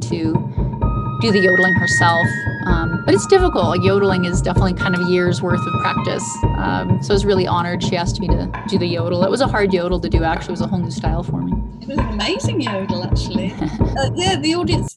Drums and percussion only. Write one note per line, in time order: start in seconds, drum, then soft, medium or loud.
0.01 taiko low-mid medium
0.10 taiko low-mid medium
0.10 taiko mid medium
0.10 taiko high soft
0.10 high woodblock soft
0.24 taiko low-mid medium
0.24 taiko mid medium
0.24 taiko high soft
0.24 high woodblock soft
0.34 taiko low-mid medium
0.34 taiko mid medium
0.34 taiko high medium
0.34 high woodblock medium
0.57 taiko medium
0.57 taiko low-mid medium
0.57 taiko mid medium
0.57 taiko high soft
0.57 high woodblock soft
0.72 taiko high medium
0.72 high woodblock soft
0.81 taiko medium
0.81 taiko low-mid medium
0.81 taiko mid medium
0.81 taiko high medium
0.81 high woodblock medium
0.96 taiko low-mid medium
0.96 taiko mid medium
1.05 taiko low-mid medium
1.05 taiko mid medium
1.05 taiko high medium
1.05 high woodblock soft
1.19 taiko low-mid medium
1.19 taiko mid medium
1.19 high woodblock soft
1.28 taiko high medium
1.28 high woodblock medium
1.52 taiko high soft
1.52 high woodblock soft
1.66 taiko high soft
1.66 high woodblock soft
1.75 taiko low-mid medium
1.75 taiko mid medium
1.75 taiko high medium
1.75 high woodblock medium
1.90 taiko low-mid medium
1.90 taiko mid medium
1.99 taiko low-mid medium
1.99 taiko mid medium
1.99 taiko high soft
1.99 high woodblock soft
2.13 taiko high soft
2.13 high woodblock soft
2.22 taiko low-mid medium
2.22 taiko mid medium
2.22 taiko high medium
2.22 high woodblock medium
2.46 taiko low-mid medium
2.46 taiko mid medium
2.46 taiko high medium
2.46 high woodblock soft
2.60 taiko high medium
2.60 high woodblock soft
2.69 taiko medium
2.69 taiko low-mid medium
2.69 taiko mid medium
2.69 taiko high medium
2.69 high woodblock medium
2.83 taiko low-mid medium
2.83 taiko mid medium
2.93 taiko low-mid medium
2.93 taiko mid medium
2.93 taiko high medium
2.93 high woodblock soft
3.06 taiko low-mid medium
3.06 taiko mid medium
3.06 taiko high soft
3.06 high woodblock soft
3.16 taiko high medium
3.16 high woodblock medium
3.39 taiko medium
3.39 taiko high soft
3.39 high woodblock soft
3.53 taiko high soft
3.53 high woodblock soft
3.61 taiko low-mid medium
3.61 taiko mid medium
3.61 taiko high medium
3.61 high woodblock medium
3.77 taiko low-mid medium
3.77 taiko mid medium
3.86 taiko low-mid medium
3.86 taiko mid medium
3.86 taiko high soft
3.86 high woodblock soft
4.00 taiko high soft
4.00 high woodblock soft
4.09 taiko low-mid medium
4.09 taiko mid medium
4.09 taiko high medium
4.09 high woodblock medium
4.32 taiko medium
4.32 taiko low-mid medium
4.32 taiko mid medium
4.32 taiko high medium
4.32 high woodblock soft
4.47 taiko high medium
4.56 taiko medium
4.56 taiko low-mid medium
4.56 taiko mid medium
4.56 taiko high medium
4.56 high woodblock medium
4.79 taiko low-mid medium
4.79 taiko mid medium
4.79 taiko high medium
4.79 high woodblock soft
4.93 taiko high soft
4.93 high woodblock soft
5.03 taiko high medium
5.03 high woodblock medium
5.26 taiko low-mid medium
5.26 taiko mid medium
5.26 taiko high soft
5.26 high woodblock soft
5.41 taiko high soft
5.41 high woodblock soft
5.50 taiko low-mid medium
5.50 taiko mid medium
5.50 taiko high medium
5.50 high woodblock medium
5.73 taiko low-mid medium
5.73 taiko mid medium
5.73 taiko high medium
5.73 high woodblock soft
5.88 high woodblock soft
5.97 taiko low-mid medium
5.97 taiko mid medium
5.97 taiko high medium
5.97 high woodblock medium
6.21 taiko high medium
6.21 high woodblock soft
6.35 taiko high soft
6.35 high woodblock soft
6.43 taiko loud
6.43 taiko low-mid medium
6.43 taiko mid medium
6.43 taiko high medium
6.43 high woodblock medium
6.66 taiko low-mid medium
6.66 taiko mid medium
6.66 taiko high medium
6.66 high woodblock soft
6.80 taiko high soft
6.80 high woodblock soft
6.89 taiko low-mid medium
6.89 taiko mid medium
6.89 taiko high medium
6.89 high woodblock medium
7.13 taiko medium
7.13 taiko low-mid medium
7.13 taiko mid medium
7.13 taiko high soft
7.13 high woodblock soft
7.27 taiko high soft
7.27 high woodblock soft
7.36 taiko low-mid medium
7.36 taiko mid medium
7.36 taiko high medium
7.36 high woodblock medium
7.51 taiko low-mid medium
7.51 taiko mid medium
7.60 taiko high medium
7.60 high woodblock soft
7.74 taiko low-mid medium
7.74 taiko mid medium
7.74 taiko high soft
7.74 high woodblock soft
7.82 taiko low-mid medium
7.82 taiko mid medium
7.82 taiko high medium
7.82 high woodblock soft
8.05 taiko medium
8.05 taiko low-mid medium
8.05 taiko mid medium
8.05 taiko high medium
8.05 high woodblock soft
8.19 taiko high soft
8.19 high woodblock soft
8.28 taiko loud
8.28 taiko low-mid medium
8.28 taiko high medium
8.28 high woodblock medium
8.54 taiko rim medium
8.66 taiko high medium
8.66 high woodblock soft
8.75 taiko low-mid medium
8.75 taiko high medium
8.75 high woodblock soft
8.90 taiko low-mid medium
8.98 taiko low-mid medium
8.98 high woodblock soft
9.12 taiko low-mid medium
9.12 taiko high medium
9.21 taiko low-mid loud
9.21 taiko high medium
9.21 high woodblock medium
9.45 taiko medium
9.45 taiko low-mid medium
9.59 taiko high medium
9.59 high woodblock soft
9.68 taiko high medium
9.68 high woodblock soft
9.91 taiko medium
10.05 taiko high medium
10.13 taiko medium
10.13 taiko mid loud
10.13 taiko high medium
10.13 high woodblock medium
10.36 taiko rim medium
10.51 taiko high medium
10.51 high woodblock soft
10.59 taiko mid medium
10.59 taiko high medium
10.59 high woodblock soft
10.73 taiko mid medium
10.82 taiko mid medium
10.82 high woodblock soft
10.96 taiko mid medium
10.96 taiko high medium
11.05 taiko medium
11.05 taiko mid medium
11.05 taiko high medium
11.05 high woodblock soft
11.29 taiko mid loud
11.42 taiko high medium
11.42 high woodblock soft
11.52 taiko medium
11.52 taiko high medium
11.52 high woodblock soft
11.88 taiko high medium
11.97 taiko rim medium
11.97 taiko medium
11.97 taiko high medium
11.97 high woodblock medium
12.21 taiko rim medium
12.35 taiko high soft
12.35 high woodblock soft
12.44 taiko low-mid medium
12.44 taiko high medium
12.44 high woodblock soft
12.66 taiko rim medium
12.66 high woodblock soft
12.81 taiko high medium
12.89 taiko low-mid medium
12.89 taiko high medium
12.89 high woodblock medium
13.04 taiko low-mid medium
13.12 taiko medium
13.12 taiko low-mid medium
13.25 taiko high medium
13.25 high woodblock soft
13.35 taiko low-mid loud
13.35 taiko high medium
13.35 high woodblock soft
13.58 taiko medium
13.73 taiko high medium
13.81 taiko medium
13.81 taiko low-mid loud
13.81 taiko mid loud
13.81 taiko high medium
13.81 high woodblock medium
14.03 taiko low-mid medium
14.03 taiko mid medium
14.19 taiko high medium
14.19 high woodblock soft
14.26 taiko low-mid medium
14.26 taiko mid loud
14.26 taiko high medium
14.26 high woodblock soft
14.50 high woodblock soft
14.63 taiko low-mid medium
14.63 taiko mid medium
14.63 taiko high medium
14.71 taiko medium
14.71 taiko low-mid loud
14.71 taiko mid loud
14.71 taiko high medium
14.71 high woodblock medium